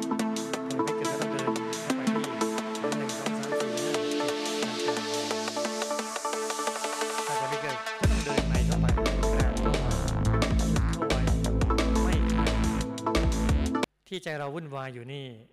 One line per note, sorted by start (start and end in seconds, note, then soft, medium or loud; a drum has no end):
0.00 2.54 C4 medium
0.00 2.54 E4 medium
0.00 2.54 A4 medium
0.00 7.31 E5 medium
0.00 closed hi-hat medium
0.00 riser medium
0.11 0.17 A3 medium
0.11 0.17 E4 medium
0.11 0.17 A4 medium
0.19 0.24 A3 loud
0.19 kick medium
0.19 closed hi-hat medium
0.36 open hi-hat medium
0.53 0.61 A3 medium
0.53 kick loud
0.53 closed hi-hat medium
0.71 closed hi-hat medium
0.79 0.88 A3 loud
0.79 0.88 E4 medium
0.79 0.88 A4 loud
0.88 1.00 A4 loud
0.88 kick loud
0.88 closed hi-hat loud
1.05 1.13 E4 loud
1.05 open hi-hat medium
1.22 1.30 A3 loud
1.22 kick loud
1.22 closed hi-hat medium
1.39 1.47 A3 medium
1.39 closed hi-hat medium
1.47 1.53 A3 medium
1.47 1.53 E4 medium
1.47 1.53 A4 medium
1.56 1.64 A4 loud
1.56 kick loud
1.56 closed hi-hat medium
1.73 open hi-hat medium
1.90 1.98 C4 loud
1.90 kick loud
1.90 closed hi-hat medium
2.07 2.15 A3 loud
2.07 closed hi-hat medium
2.15 2.25 A3 medium
2.15 2.25 E4 medium
2.15 2.25 A4 loud
2.24 kick loud
2.24 closed hi-hat medium
2.41 2.53 A3 medium
2.41 2.50 A3 loud
2.41 2.50 E4 medium
2.41 2.50 A4 loud
2.41 open hi-hat medium
2.58 2.66 A3 loud
2.58 7.31 D4 medium
2.58 7.31 F4 medium
2.58 7.31 A4 medium
2.58 kick loud
2.58 closed hi-hat medium
2.75 closed hi-hat medium
2.84 2.89 D4 medium
2.84 2.89 A4 medium
2.84 2.89 D5 medium
2.92 2.97 A3 medium
2.92 kick loud
2.92 closed hi-hat medium
3.09 open hi-hat medium
3.26 3.34 A3 medium
3.26 kick loud
3.26 closed hi-hat medium
3.43 closed hi-hat medium
3.52 3.57 D4 medium
3.52 3.57 A4 medium
3.52 3.57 D5 medium
3.60 3.65 A3 loud
3.60 kick loud
3.60 closed hi-hat medium
3.77 open hi-hat medium
3.94 4.02 A3 loud
3.94 kick loud
3.94 closed hi-hat medium
4.11 closed hi-hat medium
4.20 4.26 D4 medium
4.20 4.26 A4 medium
4.20 4.26 D5 medium
4.28 4.33 A3 loud
4.28 kick loud
4.28 closed hi-hat medium
4.46 open hi-hat medium
4.62 4.71 A3 loud
4.62 kick loud
4.62 closed hi-hat medium
4.80 closed hi-hat medium
4.88 4.94 D4 medium
4.88 4.94 A4 medium
4.88 4.94 D5 medium
4.97 5.01 A3 loud
4.97 kick loud
4.97 closed hi-hat medium
5.14 open hi-hat medium
5.31 5.39 A3 loud
5.31 kick loud
5.31 closed hi-hat medium
5.48 kick loud
5.48 closed hi-hat medium
5.56 5.62 D4 medium
5.56 5.62 A4 medium
5.56 5.62 D5 medium
5.65 5.73 A3 loud
5.65 kick loud
5.65 closed hi-hat medium
5.82 kick loud
5.82 open hi-hat medium
5.90 5.96 D4 medium
5.90 5.96 A4 medium
5.90 5.96 D5 medium
5.99 6.07 A3 loud
5.99 kick loud
5.99 closed hi-hat medium
6.16 kick loud
6.16 closed hi-hat medium
6.25 6.30 D4 medium
6.25 6.30 A4 medium
6.25 6.30 D5 medium
6.33 6.41 A3 loud
6.33 kick loud
6.33 closed hi-hat medium
6.50 kick loud
6.50 open hi-hat medium
6.59 6.64 D4 medium
6.59 6.64 A4 medium
6.59 6.64 D5 medium
6.67 6.75 A3 loud
6.67 6.73 D4 medium
6.67 6.73 A4 medium
6.67 6.73 D5 medium
6.67 kick loud
6.67 closed hi-hat medium
6.76 kick medium
6.84 6.92 A3 loud
6.84 6.90 D4 medium
6.84 6.90 A4 medium
6.84 6.90 D5 medium
6.84 kick loud
6.84 closed hi-hat medium
6.93 kick medium
7.01 7.09 A3 loud
7.01 7.07 D4 medium
7.01 7.07 A4 medium
7.01 7.07 D5 medium
7.01 kick loud
7.01 closed hi-hat loud
7.10 kick medium
7.18 7.26 A3 loud
7.18 7.24 D4 medium
7.18 7.24 A4 medium
7.18 7.24 D5 medium
7.18 kick loud
7.18 open hi-hat medium
7.27 kick medium
7.35 7.43 A3 loud
7.52 7.60 A3 loud
7.69 7.77 A3 loud
7.86 7.94 A3 loud
8.03 8.19 A1 medium
8.03 13.45 A3 medium
8.03 13.45 C4 medium
8.03 13.84 E4 medium
8.03 10.73 C5 medium
8.03 kick loud
8.03 closed hi-hat loud
8.03 crash loud
8.21 closed hi-hat medium
8.29 8.35 A3 medium
8.29 8.35 E4 medium
8.29 8.35 A4 medium
8.38 8.87 A1 loud
8.38 snare loud
8.38 closed hi-hat loud
8.55 kick loud
8.55 open hi-hat medium
8.72 closed hi-hat loud
8.89 10.24 G1 loud
8.89 kick loud
8.89 closed hi-hat medium
8.97 9.06 A3 medium
8.97 9.06 E4 medium
8.97 9.06 A4 loud
9.06 snare loud
9.06 closed hi-hat medium
9.23 9.32 A3 loud
9.23 9.32 E4 medium
9.23 9.32 A4 loud
9.23 open hi-hat medium
9.40 kick loud
9.40 closed hi-hat loud
9.57 closed hi-hat medium
9.65 9.71 A3 medium
9.65 9.71 E4 medium
9.65 9.71 A4 medium
9.74 snare loud
9.74 closed hi-hat loud
9.91 open hi-hat medium
10.08 closed hi-hat loud
10.25 10.41 A1 loud
10.25 closed hi-hat medium
10.34 10.43 A3 medium
10.34 10.43 E4 medium
10.34 10.43 A4 loud
10.42 10.75 A1 loud
10.42 snare loud
10.42 closed hi-hat loud
10.51 kick loud
10.59 open hi-hat medium
10.76 10.92 A1 loud
10.76 13.46 B4 medium
10.76 kick loud
10.76 closed hi-hat loud
10.93 closed hi-hat medium
11.02 11.07 A3 medium
11.02 11.07 E4 medium
11.02 11.07 A4 medium
11.10 11.60 A1 loud
11.10 snare loud
11.10 closed hi-hat medium
11.27 kick loud
11.27 open hi-hat medium
11.44 closed hi-hat loud
11.61 11.94 A1 loud
11.61 kick loud
11.61 closed hi-hat medium
11.70 11.79 A3 medium
11.70 11.79 E4 medium
11.70 11.79 A4 loud
11.78 snare loud
11.78 closed hi-hat medium
11.95 12.45 A1 loud
11.95 12.05 A3 loud
11.95 12.05 E4 medium
11.95 12.05 A4 loud
11.95 open hi-hat medium
12.13 kick loud
12.13 closed hi-hat medium
12.30 closed hi-hat medium
12.38 12.44 A3 medium
12.38 12.44 E4 medium
12.38 12.44 A4 medium
12.47 12.79 A1 loud
12.47 snare loud
12.47 closed hi-hat medium
12.64 kick medium
12.64 open hi-hat medium
12.81 closed hi-hat medium
12.98 closed hi-hat medium
13.06 13.12 A3 medium
13.06 13.12 E4 medium
13.06 13.12 A4 medium
13.15 13.48 A1 loud
13.15 snare loud
13.15 closed hi-hat medium
13.23 kick loud
13.32 open hi-hat medium
13.49 13.65 D2 medium
13.49 kick loud
13.49 closed hi-hat medium
13.66 closed hi-hat medium
13.75 13.80 D4 medium
13.75 13.80 A4 medium
13.75 13.80 D5 medium